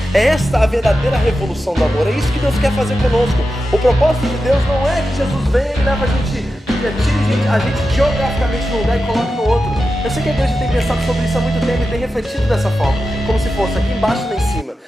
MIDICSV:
0, 0, Header, 1, 7, 480
1, 0, Start_track
1, 0, Key_signature, 4, "minor"
1, 0, Tempo, 614754
1, 434, Time_signature, 4, 2, 24, 8
1, 11422, End_track
2, 0, Start_track
2, 0, Title_t, "Lead electric guitar"
2, 0, Program_c, 0, 29
2, 5718, Note_on_c, 0, 73, 86
2, 6192, Note_off_c, 0, 73, 0
2, 6195, Note_on_c, 0, 76, 81
2, 7153, Note_on_c, 0, 78, 106
2, 7180, Note_off_c, 0, 76, 0
2, 7374, Note_off_c, 0, 78, 0
2, 7407, Note_on_c, 0, 80, 102
2, 7644, Note_off_c, 0, 80, 0
2, 7653, Note_on_c, 0, 78, 94
2, 7881, Note_on_c, 0, 76, 85
2, 7888, Note_off_c, 0, 78, 0
2, 8122, Note_off_c, 0, 76, 0
2, 8123, Note_on_c, 0, 78, 82
2, 8340, Note_off_c, 0, 78, 0
2, 8366, Note_on_c, 0, 76, 86
2, 9289, Note_off_c, 0, 76, 0
2, 9566, Note_on_c, 0, 73, 78
2, 10028, Note_off_c, 0, 73, 0
2, 10031, Note_on_c, 0, 76, 83
2, 11004, Note_on_c, 0, 78, 104
2, 11025, Note_off_c, 0, 76, 0
2, 11170, Note_off_c, 0, 78, 0
2, 11180, Note_on_c, 0, 78, 79
2, 11227, Note_off_c, 0, 78, 0
2, 11230, Note_on_c, 0, 80, 104
2, 11422, Note_off_c, 0, 80, 0
2, 11422, End_track
3, 0, Start_track
3, 0, Title_t, "Distorted electric guitar"
3, 0, Program_c, 1, 30
3, 0, Note_on_c, 1, 42, 98
3, 306, Note_off_c, 1, 42, 0
3, 314, Note_on_c, 1, 37, 72
3, 506, Note_off_c, 1, 37, 0
3, 667, Note_on_c, 1, 37, 111
3, 902, Note_off_c, 1, 37, 0
3, 913, Note_on_c, 1, 42, 101
3, 1025, Note_off_c, 1, 42, 0
3, 1035, Note_on_c, 1, 37, 78
3, 1225, Note_off_c, 1, 37, 0
3, 1385, Note_on_c, 1, 44, 101
3, 1739, Note_off_c, 1, 44, 0
3, 1742, Note_on_c, 1, 47, 91
3, 1978, Note_off_c, 1, 47, 0
3, 1982, Note_on_c, 1, 44, 87
3, 2338, Note_off_c, 1, 44, 0
3, 2341, Note_on_c, 1, 37, 106
3, 2581, Note_off_c, 1, 37, 0
3, 2581, Note_on_c, 1, 47, 103
3, 3051, Note_off_c, 1, 47, 0
3, 3060, Note_on_c, 1, 47, 108
3, 3535, Note_off_c, 1, 47, 0
3, 3547, Note_on_c, 1, 42, 108
3, 4138, Note_off_c, 1, 42, 0
3, 4144, Note_on_c, 1, 37, 71
3, 4336, Note_off_c, 1, 37, 0
3, 4505, Note_on_c, 1, 37, 107
3, 4738, Note_off_c, 1, 37, 0
3, 4747, Note_on_c, 1, 42, 108
3, 4859, Note_off_c, 1, 42, 0
3, 4865, Note_on_c, 1, 37, 74
3, 5057, Note_off_c, 1, 37, 0
3, 5225, Note_on_c, 1, 43, 105
3, 5458, Note_off_c, 1, 43, 0
3, 5464, Note_on_c, 1, 44, 100
3, 5938, Note_off_c, 1, 44, 0
3, 5941, Note_on_c, 1, 47, 101
3, 6176, Note_off_c, 1, 47, 0
3, 6180, Note_on_c, 1, 37, 97
3, 6536, Note_off_c, 1, 37, 0
3, 6548, Note_on_c, 1, 42, 94
3, 6900, Note_off_c, 1, 42, 0
3, 6910, Note_on_c, 1, 43, 95
3, 7141, Note_off_c, 1, 43, 0
3, 7396, Note_on_c, 1, 44, 107
3, 7504, Note_off_c, 1, 44, 0
3, 7517, Note_on_c, 1, 37, 74
3, 7633, Note_off_c, 1, 37, 0
3, 7638, Note_on_c, 1, 42, 103
3, 7866, Note_off_c, 1, 42, 0
3, 7881, Note_on_c, 1, 37, 89
3, 8108, Note_off_c, 1, 37, 0
3, 8117, Note_on_c, 1, 37, 69
3, 8233, Note_off_c, 1, 37, 0
3, 8242, Note_on_c, 1, 37, 64
3, 8356, Note_off_c, 1, 37, 0
3, 8365, Note_on_c, 1, 40, 100
3, 9193, Note_off_c, 1, 40, 0
3, 9199, Note_on_c, 1, 37, 92
3, 9304, Note_off_c, 1, 37, 0
3, 9314, Note_on_c, 1, 37, 70
3, 9506, Note_off_c, 1, 37, 0
3, 9675, Note_on_c, 1, 44, 101
3, 10027, Note_off_c, 1, 44, 0
3, 10030, Note_on_c, 1, 37, 98
3, 10386, Note_off_c, 1, 37, 0
3, 10394, Note_on_c, 1, 42, 98
3, 10748, Note_off_c, 1, 42, 0
3, 10752, Note_on_c, 1, 43, 92
3, 10988, Note_off_c, 1, 43, 0
3, 11237, Note_on_c, 1, 44, 102
3, 11351, Note_off_c, 1, 44, 0
3, 11356, Note_on_c, 1, 37, 75
3, 11422, Note_off_c, 1, 37, 0
3, 11422, End_track
4, 0, Start_track
4, 0, Title_t, "Fingered electric bass"
4, 0, Program_c, 2, 33
4, 0, Note_on_c, 2, 30, 81
4, 281, Note_off_c, 2, 30, 0
4, 312, Note_on_c, 2, 25, 74
4, 535, Note_off_c, 2, 25, 0
4, 664, Note_on_c, 2, 25, 99
4, 891, Note_off_c, 2, 25, 0
4, 902, Note_on_c, 2, 30, 91
4, 1018, Note_off_c, 2, 30, 0
4, 1026, Note_on_c, 2, 25, 89
4, 1252, Note_off_c, 2, 25, 0
4, 1380, Note_on_c, 2, 32, 99
4, 1719, Note_off_c, 2, 32, 0
4, 1736, Note_on_c, 2, 35, 90
4, 1965, Note_off_c, 2, 35, 0
4, 1978, Note_on_c, 2, 32, 95
4, 2317, Note_off_c, 2, 32, 0
4, 2338, Note_on_c, 2, 25, 94
4, 2565, Note_off_c, 2, 25, 0
4, 2580, Note_on_c, 2, 35, 96
4, 3032, Note_off_c, 2, 35, 0
4, 3056, Note_on_c, 2, 35, 101
4, 3509, Note_off_c, 2, 35, 0
4, 3538, Note_on_c, 2, 30, 94
4, 4110, Note_off_c, 2, 30, 0
4, 4139, Note_on_c, 2, 25, 80
4, 4365, Note_off_c, 2, 25, 0
4, 4496, Note_on_c, 2, 25, 92
4, 4723, Note_off_c, 2, 25, 0
4, 4736, Note_on_c, 2, 30, 89
4, 4852, Note_off_c, 2, 30, 0
4, 4861, Note_on_c, 2, 25, 80
4, 5086, Note_off_c, 2, 25, 0
4, 5226, Note_on_c, 2, 31, 105
4, 5449, Note_off_c, 2, 31, 0
4, 5462, Note_on_c, 2, 32, 83
4, 5912, Note_off_c, 2, 32, 0
4, 5952, Note_on_c, 2, 35, 82
4, 6172, Note_off_c, 2, 35, 0
4, 6177, Note_on_c, 2, 25, 95
4, 6516, Note_off_c, 2, 25, 0
4, 6534, Note_on_c, 2, 30, 89
4, 6875, Note_off_c, 2, 30, 0
4, 6903, Note_on_c, 2, 31, 89
4, 7128, Note_off_c, 2, 31, 0
4, 7384, Note_on_c, 2, 32, 80
4, 7497, Note_off_c, 2, 32, 0
4, 7501, Note_on_c, 2, 25, 81
4, 7616, Note_off_c, 2, 25, 0
4, 7622, Note_on_c, 2, 30, 92
4, 7848, Note_off_c, 2, 30, 0
4, 7865, Note_on_c, 2, 25, 83
4, 8091, Note_off_c, 2, 25, 0
4, 8104, Note_on_c, 2, 25, 80
4, 8218, Note_off_c, 2, 25, 0
4, 8228, Note_on_c, 2, 25, 78
4, 8341, Note_off_c, 2, 25, 0
4, 8345, Note_on_c, 2, 28, 87
4, 9158, Note_off_c, 2, 28, 0
4, 9180, Note_on_c, 2, 25, 100
4, 9295, Note_off_c, 2, 25, 0
4, 9300, Note_on_c, 2, 25, 73
4, 9530, Note_off_c, 2, 25, 0
4, 9666, Note_on_c, 2, 32, 101
4, 10005, Note_off_c, 2, 32, 0
4, 10023, Note_on_c, 2, 25, 107
4, 10364, Note_off_c, 2, 25, 0
4, 10387, Note_on_c, 2, 30, 96
4, 10727, Note_off_c, 2, 30, 0
4, 10752, Note_on_c, 2, 31, 95
4, 10978, Note_off_c, 2, 31, 0
4, 11228, Note_on_c, 2, 32, 82
4, 11345, Note_off_c, 2, 32, 0
4, 11353, Note_on_c, 2, 25, 76
4, 11422, Note_off_c, 2, 25, 0
4, 11422, End_track
5, 0, Start_track
5, 0, Title_t, "Muted distorted electric guitar strokes"
5, 7160, Note_on_c, 9, 29, 54
5, 7238, Note_off_c, 9, 29, 0
5, 10991, Note_on_c, 9, 29, 59
5, 11069, Note_off_c, 9, 29, 0
5, 11422, End_track
6, 0, Start_track
6, 0, Title_t, "Muted fingered electric bass strokes"
6, 7139, Note_on_c, 9, 29, 41
6, 7217, Note_off_c, 9, 29, 0
6, 10997, Note_on_c, 9, 29, 45
6, 11075, Note_off_c, 9, 29, 0
6, 11422, End_track
7, 0, Start_track
7, 0, Title_t, "Drums"
7, 426, Note_on_c, 9, 36, 119
7, 430, Note_on_c, 9, 46, 65
7, 504, Note_off_c, 9, 36, 0
7, 509, Note_off_c, 9, 46, 0
7, 663, Note_on_c, 9, 36, 101
7, 741, Note_off_c, 9, 36, 0
7, 903, Note_on_c, 9, 36, 107
7, 906, Note_on_c, 9, 46, 59
7, 981, Note_off_c, 9, 36, 0
7, 984, Note_off_c, 9, 46, 0
7, 1379, Note_on_c, 9, 46, 60
7, 1381, Note_on_c, 9, 36, 120
7, 1387, Note_on_c, 9, 38, 115
7, 1457, Note_off_c, 9, 46, 0
7, 1459, Note_off_c, 9, 36, 0
7, 1465, Note_off_c, 9, 38, 0
7, 1632, Note_on_c, 9, 38, 35
7, 1710, Note_off_c, 9, 38, 0
7, 1739, Note_on_c, 9, 36, 113
7, 1817, Note_off_c, 9, 36, 0
7, 1857, Note_on_c, 9, 46, 57
7, 1935, Note_off_c, 9, 46, 0
7, 1978, Note_on_c, 9, 36, 110
7, 2057, Note_off_c, 9, 36, 0
7, 2337, Note_on_c, 9, 36, 113
7, 2338, Note_on_c, 9, 46, 68
7, 2415, Note_off_c, 9, 36, 0
7, 2416, Note_off_c, 9, 46, 0
7, 2576, Note_on_c, 9, 36, 103
7, 2655, Note_off_c, 9, 36, 0
7, 2813, Note_on_c, 9, 46, 54
7, 2892, Note_off_c, 9, 46, 0
7, 3056, Note_on_c, 9, 36, 116
7, 3134, Note_off_c, 9, 36, 0
7, 3294, Note_on_c, 9, 46, 61
7, 3303, Note_on_c, 9, 38, 111
7, 3372, Note_off_c, 9, 46, 0
7, 3381, Note_off_c, 9, 38, 0
7, 3539, Note_on_c, 9, 36, 115
7, 3550, Note_on_c, 9, 38, 34
7, 3617, Note_off_c, 9, 36, 0
7, 3628, Note_off_c, 9, 38, 0
7, 3783, Note_on_c, 9, 46, 63
7, 3861, Note_off_c, 9, 46, 0
7, 4260, Note_on_c, 9, 36, 104
7, 4266, Note_on_c, 9, 46, 68
7, 4338, Note_off_c, 9, 36, 0
7, 4344, Note_off_c, 9, 46, 0
7, 4500, Note_on_c, 9, 36, 104
7, 4578, Note_off_c, 9, 36, 0
7, 4740, Note_on_c, 9, 36, 110
7, 4741, Note_on_c, 9, 46, 66
7, 4818, Note_off_c, 9, 36, 0
7, 4820, Note_off_c, 9, 46, 0
7, 5216, Note_on_c, 9, 46, 60
7, 5224, Note_on_c, 9, 38, 107
7, 5294, Note_off_c, 9, 46, 0
7, 5302, Note_off_c, 9, 38, 0
7, 5459, Note_on_c, 9, 36, 103
7, 5463, Note_on_c, 9, 38, 35
7, 5537, Note_off_c, 9, 36, 0
7, 5541, Note_off_c, 9, 38, 0
7, 5699, Note_on_c, 9, 38, 66
7, 5777, Note_off_c, 9, 38, 0
7, 5932, Note_on_c, 9, 45, 96
7, 6010, Note_off_c, 9, 45, 0
7, 6047, Note_on_c, 9, 43, 90
7, 6125, Note_off_c, 9, 43, 0
7, 6164, Note_on_c, 9, 49, 126
7, 6175, Note_on_c, 9, 36, 117
7, 6242, Note_off_c, 9, 49, 0
7, 6253, Note_off_c, 9, 36, 0
7, 6538, Note_on_c, 9, 36, 104
7, 6542, Note_on_c, 9, 38, 35
7, 6616, Note_off_c, 9, 36, 0
7, 6621, Note_off_c, 9, 38, 0
7, 6659, Note_on_c, 9, 46, 59
7, 6737, Note_off_c, 9, 46, 0
7, 6902, Note_on_c, 9, 36, 95
7, 6980, Note_off_c, 9, 36, 0
7, 7137, Note_on_c, 9, 46, 60
7, 7145, Note_on_c, 9, 38, 121
7, 7215, Note_off_c, 9, 46, 0
7, 7223, Note_off_c, 9, 38, 0
7, 7382, Note_on_c, 9, 36, 105
7, 7460, Note_off_c, 9, 36, 0
7, 7620, Note_on_c, 9, 46, 61
7, 7622, Note_on_c, 9, 36, 104
7, 7698, Note_off_c, 9, 46, 0
7, 7700, Note_off_c, 9, 36, 0
7, 8101, Note_on_c, 9, 46, 69
7, 8102, Note_on_c, 9, 36, 100
7, 8180, Note_off_c, 9, 36, 0
7, 8180, Note_off_c, 9, 46, 0
7, 8342, Note_on_c, 9, 36, 103
7, 8420, Note_off_c, 9, 36, 0
7, 8475, Note_on_c, 9, 38, 36
7, 8554, Note_off_c, 9, 38, 0
7, 8586, Note_on_c, 9, 46, 64
7, 8664, Note_off_c, 9, 46, 0
7, 9067, Note_on_c, 9, 46, 67
7, 9076, Note_on_c, 9, 38, 119
7, 9146, Note_off_c, 9, 46, 0
7, 9154, Note_off_c, 9, 38, 0
7, 9184, Note_on_c, 9, 36, 96
7, 9262, Note_off_c, 9, 36, 0
7, 9544, Note_on_c, 9, 46, 59
7, 9622, Note_off_c, 9, 46, 0
7, 9665, Note_on_c, 9, 36, 103
7, 9743, Note_off_c, 9, 36, 0
7, 10023, Note_on_c, 9, 46, 55
7, 10025, Note_on_c, 9, 36, 114
7, 10101, Note_off_c, 9, 46, 0
7, 10103, Note_off_c, 9, 36, 0
7, 10388, Note_on_c, 9, 36, 116
7, 10466, Note_off_c, 9, 36, 0
7, 10509, Note_on_c, 9, 46, 62
7, 10587, Note_off_c, 9, 46, 0
7, 10748, Note_on_c, 9, 36, 107
7, 10826, Note_off_c, 9, 36, 0
7, 10986, Note_on_c, 9, 46, 56
7, 10994, Note_on_c, 9, 38, 122
7, 11064, Note_off_c, 9, 46, 0
7, 11072, Note_off_c, 9, 38, 0
7, 11229, Note_on_c, 9, 36, 108
7, 11307, Note_off_c, 9, 36, 0
7, 11422, End_track
0, 0, End_of_file